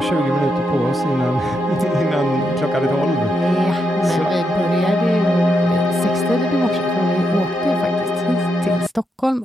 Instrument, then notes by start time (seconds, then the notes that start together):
string section
Already playing: F3 C#4 D#4 G#4 C5
0.30 F3
0.44 C4
1.52 G4
1.62 D#5